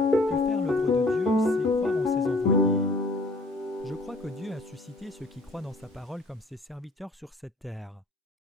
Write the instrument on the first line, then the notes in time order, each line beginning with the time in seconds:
felt piano
0.13 A4
0.31 C#4
0.69 F#4
0.88 B3
1.07 F#4
1.26 A3
1.45 F#4
1.64 B3
1.85 F#4
2.05 C#4
2.25 F#4
2.45 G3
2.49 B3
2.53 D4 G4